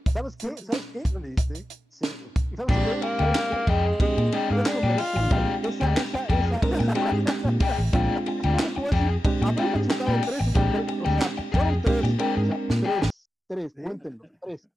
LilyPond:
<<
  \new Staff \with { instrumentName = "Overdriven electric guitar" } { \time 4/4 \key bes \mixolydian \tempo 4 = 92 r1 | <aes' d'' g''>16 r8 <aes' d'' g''>16 r8 <aes' d'' g''>16 r8. <aes' d'' g''>16 r8 <aes' d'' g''>16 r8 | <aes' d'' g''>16 r8 <aes' d'' g''>16 r8 <aes' d'' g''>16 r8. <aes' d'' g''>16 r8. <aes' d'' g''>16 r16 | <aes' d'' g''>16 r8 <aes' d'' g''>16 r8 <aes' d'' g''>16 r8. <aes' d'' g''>16 r8 <aes' d'' g''>16 r8 |
<aes' d'' g''>16 r8 <aes' d'' g''>16 r8 <aes' d'' g''>16 r8. <aes' d'' g''>16 r8. <aes' d'' g''>16 r16 | }
  \new Staff \with { instrumentName = "Reed electric piano" } { \time 4/4 \key bes \mixolydian r1 | <aes c' d' f' g'>4. r8 <aes c' d' g'>8 <aes c' d' aes'>4 r8 | <aes c' d' g'>4. r8 <aes c' d' bes'>8 <aes c' d' ges' g'>4 r8 | <aes c' d' f'>4. r8 <aes c' d' g'>8 <aes c' d' f' g'>4 r8 |
<aes c' d' g'>4. r8 <aes c' d' g'>8 <aes c' d' bes'>4 r8 | }
  \new Staff \with { instrumentName = "Tenor saxophone" } { \time 4/4 \key bes \mixolydian r1 | d'8 bes4 aes8 aes8. bes16 d'8 f'8~ | f'8 r2. r8 | r1 |
r1 | }
  \new Staff \with { instrumentName = "Fingered electric bass" } { \clef bass \time 4/4 \key bes \mixolydian r1 | bes,,16 r8 d,16 r8 f,8 r16 bes,16 r16 aes,16 r16 bes,16 r16 a,,16 | bes,,16 r8 d,16 r8 f,8 r16 bes,16 r16 aes,16 r16 bes,16 r16 a,,16 | bes,,16 r8 d,16 r8 f,8 r16 bes,16 r16 aes,16 r16 bes,16 r16 a,,16 |
bes,,16 r8 d,16 r8 f,8 r16 bes,16 r16 aes,16 r16 bes,16 r16 a,,16 | }
  \new DrumStaff \with { instrumentName = "Drums" } \drummode { \time 4/4 <hh bd>8 hh16 hh16 <hh sn>8 <hh bd>8 <hh bd>16 hh16 hh8 <hh sn>8 <hh bd>8 | <cymc bd>8 rb16 rb16 <hc rb sn>8 <bd rb>8 <bd rb>16 rb16 rb8 <hc rb sn>8 <hho rb>8 | <hhp bd rb>8 rb16 rb16 <hc rb sn>8 <bd rb>8 <bd rb>16 rb16 rb8 <hc rb sn>8 <hho bd rb>8 | <hhp bd rb>8 rb16 rb16 <hc rb sn>8 <bd rb>8 <bd rb>16 rb16 rb8 <hc rb sn>8 <hho rb>8 |
<hhp bd rb>8 rb16 rb16 <hc rb sn>8 <bd rb>8 <bd rb>16 rb16 rb8 r16 sn8 sn16 | }
>>